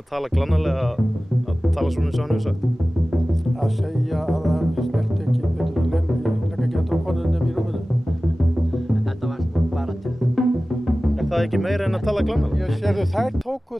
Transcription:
0.32 E2
0.49 E2
0.65 E2
0.82 B2
0.98 A2
1.15 G2
1.31 B2
1.48 E2
1.64 E2
1.81 E2
1.97 E2
2.14 B2
2.30 A2
2.47 G2
2.63 B2
2.80 E2
2.96 E2
3.13 E2
3.29 E2
3.46 B2
3.62 A2
3.79 G2
3.95 B2
4.12 E2
4.28 E2
4.45 E2
4.61 E2
4.77 B2
4.94 A2
5.10 G2
5.27 B2
5.43 E2
5.60 E2
5.76 E2
5.93 E2
6.09 B2
6.25 A2
6.42 G2
6.58 B2
6.75 E2
6.91 E2
7.08 E2
7.24 E2
7.41 B2
7.57 A2
7.74 G2
7.90 B2
8.07 E2
8.23 E2
8.40 E2
8.57 E2
8.73 B2
8.89 A2
9.06 G2
9.22 B2
9.39 E2
9.55 E2
9.72 E2
9.88 G2
10.05 B2
10.21 B2
10.38 B3
10.54 E2
10.70 B2
10.87 D2
11.04 D2
11.20 D2
11.37 A2
11.53 G2
11.70 F#2
11.86 A2
12.03 D2
12.19 D2
12.36 D2
12.52 D2
12.68 A2
12.85 G2
13.01 F#2
13.18 A2
13.34 D2

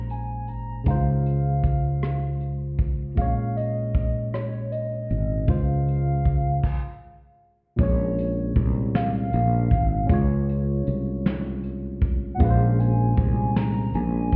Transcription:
Already playing: A#1 A#2 G#3 C#4 C5
0.09 G#5, closed hi-hat
0.47 G#1 A#5, closed hi-hat
0.84 C#2 C#3 G#3 F5, kick, closed hi-hat
0.89 D#4 C5
0.95 F4
1.26 closed hi-hat
1.64 kick, closed hi-hat
2.03 cross-stick, closed hi-hat
2.41 closed hi-hat
2.79 kick, closed hi-hat
3.15 A#1 A#2 G#3 F5, kick, closed hi-hat
3.19 C4 C#5
3.26 C#4
3.57 D#5, closed hi-hat
3.95 kick, closed hi-hat
4.34 C#5, cross-stick, closed hi-hat
4.72 D#5, closed hi-hat
5.10 G#1, closed hi-hat
5.47 C#2 C#3 G#3 F4 C5 F5, kick, closed hi-hat
5.88 closed hi-hat
6.25 kick, closed hi-hat
6.64 kick, crash
7.76 A#1 A#2 G#3 C#5, kick, closed hi-hat
7.81 C#4 C#5
8.18 closed hi-hat
8.55 C2, kick, closed hi-hat
8.95 F5, snare, closed hi-hat
9.33 A#1, closed hi-hat
9.71 G#1, kick, closed hi-hat
10.07 C#2 G#3 C#4, kick, closed hi-hat
10.11 F4 C#5
10.49 closed hi-hat
10.87 C2, closed hi-hat
11.26 snare, closed hi-hat
11.63 closed hi-hat
12.01 kick, closed hi-hat
12.34 A#2 F#5
12.39 A#1 G#3 C#4 F5, kick, closed hi-hat
12.44 B4
12.50 C5
12.79 G#5, closed hi-hat
13.17 C2, kick, closed hi-hat
13.56 A#5, snare, closed hi-hat
13.94 A#1 G#5, closed hi-hat
14.32 closed hi-hat

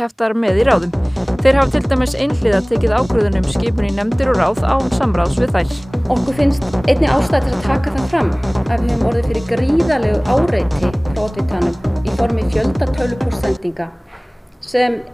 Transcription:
0.48 B2 F#3 B3, kick, closed hi-hat
0.60 B1, closed hi-hat
0.71 B1 B3, open hi-hat
0.82 closed hi-hat
0.94 B1 D4, kick, closed hi-hat
1.05 D4, closed hi-hat
1.16 B1, open hi-hat
1.28 B1 B3, closed hi-hat
1.39 kick, closed hi-hat
1.51 A1 B3, closed hi-hat
1.62 F#1, open hi-hat
1.73 B1 B3, closed hi-hat
1.84 kick, closed hi-hat
1.96 F#1 B3, closed hi-hat
2.07 D4, open hi-hat
2.19 closed hi-hat
2.30 B3, kick, closed hi-hat
2.42 B1, closed hi-hat
2.53 B1 B3, open hi-hat
2.64 closed hi-hat
2.75 B1 D4, kick, closed hi-hat
2.87 D4, closed hi-hat
2.98 B1, open hi-hat
3.10 B1 B3, closed hi-hat
3.21 kick, closed hi-hat
3.32 A1 B3, closed hi-hat
3.43 F#1, open hi-hat
3.55 B1 B3, closed hi-hat
3.66 kick, closed hi-hat
3.78 F#1 B3, closed hi-hat
3.89 D4, open hi-hat
4.01 closed hi-hat
4.12 B3, kick, closed hi-hat
4.23 B1, closed hi-hat
4.34 B1 B3, open hi-hat
4.46 closed hi-hat
4.57 B1 D4, kick, closed hi-hat
4.69 D4, closed hi-hat
4.80 B1, open hi-hat
4.91 B1 B3, closed hi-hat
5.03 kick, closed hi-hat
5.14 A1 B3, closed hi-hat
5.25 F#1, open hi-hat
5.37 B1 B3, closed hi-hat
5.48 kick, closed hi-hat
5.60 F#1 B3, closed hi-hat
5.71 D4, open hi-hat
5.82 closed hi-hat
5.93 B3, kick, closed hi-hat
6.05 B1, closed hi-hat
6.16 B1 B3, open hi-hat
6.28 closed hi-hat
6.39 B1 D4, kick, closed hi-hat
6.50 D4, closed hi-hat
6.62 B1, open hi-hat
6.73 B1 B3, closed hi-hat
6.84 kick, closed hi-hat
6.96 A1 B3, closed hi-hat
7.07 F#1, open hi-hat
7.19 B1 B3, closed hi-hat
7.30 kick, closed hi-hat
7.42 F#1 B3, closed hi-hat
7.53 B1 D4, open hi-hat
7.64 C2, closed hi-hat
7.75 C4, kick, closed hi-hat
7.87 C2 D#4, closed hi-hat
7.98 C2 C4, open hi-hat
8.10 closed hi-hat
8.21 C2 D#4, kick, closed hi-hat
8.32 D#4, closed hi-hat
8.43 C2, open hi-hat
8.55 C2 C4, closed hi-hat
8.66 kick, closed hi-hat
8.78 A#1 C4, closed hi-hat
8.89 G1, open hi-hat
9.01 C2 C4, closed hi-hat
9.12 kick, closed hi-hat
9.23 G1 C4, closed hi-hat
9.34 D#4, open hi-hat
9.46 closed hi-hat
9.57 C4, kick, closed hi-hat
9.69 C2 D#4, closed hi-hat
9.80 C2 C4, open hi-hat
9.92 closed hi-hat
10.03 C2 D#4, kick, closed hi-hat
10.14 D#4, closed hi-hat
10.25 C2, open hi-hat
10.37 C2 C4, closed hi-hat
10.48 kick, closed hi-hat
10.60 A#1 C4, closed hi-hat
10.71 G1, open hi-hat
10.82 C2 C4, closed hi-hat
10.93 kick, closed hi-hat
11.05 G1 C4, closed hi-hat
11.16 D#4, open hi-hat
11.28 closed hi-hat
11.39 C4, kick, closed hi-hat
11.51 C2 D#4, closed hi-hat
11.62 C2 C4, open hi-hat
11.73 closed hi-hat
11.84 C2 D#4, kick, closed hi-hat
11.96 D#4, closed hi-hat
12.07 C2, open hi-hat
12.19 C2 C4, closed hi-hat
12.30 kick, closed hi-hat
12.41 A#1 C4, closed hi-hat
12.53 G1, open hi-hat
12.64 C2 C4, closed hi-hat
12.75 kick, closed hi-hat
12.87 G1 C4, closed hi-hat
12.98 D#4, open hi-hat
13.10 closed hi-hat
13.21 C4, kick, closed hi-hat
13.32 C2 D#4, closed hi-hat
13.43 C2 C4, open hi-hat

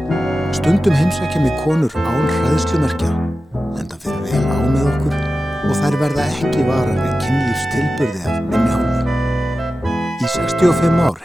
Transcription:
0.09 F#1 F#2 D#3 F#3 B3 F#4 C#5 F5
0.63 D#5 F#5
0.89 D#5 G#5
1.42 B1 B2 D#3 F#3 B3 F#4
1.69 A#4 C#5
1.94 E2 E3 A3 C4 A4 C5
2.20 E2 E3 A3 C4 A4
2.99 E2 E3 G#3 B3 G#4
3.52 B1 B2 E3 G#3 B3 G#4
4.05 G1 G2 D3 G3 B3 G4 D5 A5
4.31 D2 B2 D3 G3 C5 E5
4.35 G4
4.85 D5 F5
5.11 D5 G5
5.62 G1 G2 D3 G3 B3 G4
5.90 B4 D5
6.15 F#1 F#2 D#3 F#3 A3 B3 F#4 F#5 A5
6.40 F#1 F#2 D#3 F#3 A3 B3 D#5 F#5
6.45 F#4
6.96 E5 G#5
7.22 F#5 A5
7.71 F#1 F#2 D#3 F#3 A3 B3 F#4
8.00 B4 D#5
8.24 E2 E3 G#3 B3 G#4 E5 G#5
8.49 B1 B2 E3 G#3 E5
8.53 G#4 C5
9.06 B4 D5
9.58 C5 E5
9.82 E2 E3 G#3 B3 G#4 G#5 B5
10.23 C5 E5
10.34 A1 A2 E3 A3 C4 G4
10.59 E1 E2 E3 A3 C4 G4

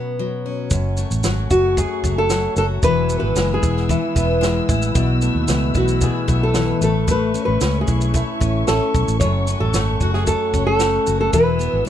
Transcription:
Already playing: B2 F#3 B3 C#4 F#4
0.19 F#3
0.46 C#4
0.69 F#1 F#2 A3 F#5 G#5 C#6, kick, shaker
0.97 A3, shaker
1.11 A1, shaker
1.24 G#1 F#3, snare, shaker
1.51 F#1 F#4, kick, shaker
1.77 F#2 G#4, kick, shaker
2.03 F#1 A3, kick, shaker
2.18 A4
2.30 F#3, snare, shaker
2.56 F#1 F#4 A4, shaker
2.83 E1 E3 B4 G#5 E6, kick, shaker
3.09 B3, shaker
3.20 G#1 B4
3.36 F#1 G#3, snare, shaker
3.54 G#4
3.63 E1 E4, kick, shaker
3.77 snare
3.89 E3 E4, kick, shaker
4.16 E1 B3, kick, shaker
4.41 G#3, snare, shaker
4.69 A1 E4, kick, shaker
4.82 shaker
4.95 B1 B2 E5, kick, shaker
5.22 A3, shaker
5.35 D#2
5.48 C#2 E3, snare, shaker
5.74 B1 E4 F#4, kick, shaker
5.88 shaker
6.01 B2 G#4, kick, shaker
6.28 B1 A3, kick, shaker
6.43 A4
6.54 E3, snare, shaker
6.81 A1 A3 A4 E5 C#6, shaker
7.08 A3 B4, kick, shaker
7.34 C#4, shaker
7.45 A1 B4
7.61 C#2 C#4, snare, shaker
7.81 G#4
7.88 B1 E4, kick, shaker
8.01 shaker
8.14 A3 E4, kick, shaker
8.40 A1 C#4, kick, shaker
8.67 A1 C#4 A4, snare, shaker
8.95 B1 E4, kick, shaker
9.08 A1, shaker
9.20 F#1 F#2 A4 C#5 F#5 G#5, kick, shaker
9.47 C#4, shaker
9.60 A1 A4
9.74 G#1 A3, snare, shaker
10.01 F#1 F#4, kick, shaker
10.14 G#4, snare
10.27 F#2 A4, kick, shaker
10.53 F#1 C#4, kick, shaker
10.67 A4
10.80 A3, snare, shaker
11.06 F#1 F#4, shaker
11.21 A4
11.33 E1 E3 B4 E6, kick, shaker
11.59 B3, shaker
11.73 G#1
11.85 G#3

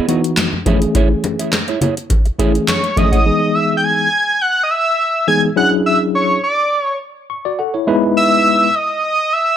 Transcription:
0.08 E3 B3 D#4 E4 F#4 G#4 D#5, closed hi-hat
0.24 closed hi-hat
0.37 snare, clap, closed hi-hat, high conga
0.53 muted clean electric guitar stroke, high conga
0.66 E3 A3 C#4 E4 G#4 C#5 E5, kick, closed hi-hat, high conga
0.82 muted clean electric guitar stroke, closed hi-hat
0.95 E4 G#4 C#5 E5, kick, closed hi-hat, muted conga
1.11 muted clean electric guitar stroke
1.24 muted clean electric guitar stroke, closed hi-hat, muted conga
1.39 E4 G#4 C#5 E5, closed hi-hat
1.53 muted clean electric guitar stroke, snare, clap, closed hi-hat, high conga
1.68 E4 G#4 C#5 E5, closed hi-hat
1.81 E4 G#4 C#5 E5, closed hi-hat, low conga
1.97 muted clean electric guitar stroke, closed hi-hat
2.10 kick, closed hi-hat, muted conga
2.26 muted clean electric guitar stroke, closed hi-hat
2.39 E3 A3 C#4 E4 G#4 C#5 E5, kick, closed hi-hat, muted conga
2.54 muted clean electric guitar stroke, closed hi-hat
2.68 C#6, muted clean electric guitar stroke, snare, clap, closed hi-hat, high conga
2.83 muted clean electric guitar stroke, closed hi-hat
2.96 E3 A3 C#4 E4 G#4 C#5 E5 D#6, kick, closed hi-hat, high conga
3.12 E4 G#4 C#5 F#5, kick, closed hi-hat
3.25 E3 G#3 B3 D#4 G#4
3.55 E6
3.77 G6
3.84 G#6
4.41 F#6
4.63 D#6
4.70 E6
5.27 E3 G#3 B3 D#4 G#4 G#6
5.56 F#3 C#4 D4 E4 G#4 F#6
5.86 E6
6.15 C#6
6.44 D6
6.83 C#6
7.30 C#6
7.45 F#4 D5
7.59 A4 F#5
7.74 E4 C#5
7.87 G#3 B3 D#4 E4 B4
8.17 E6
8.75 D#6
9.04 D#6
9.33 E6

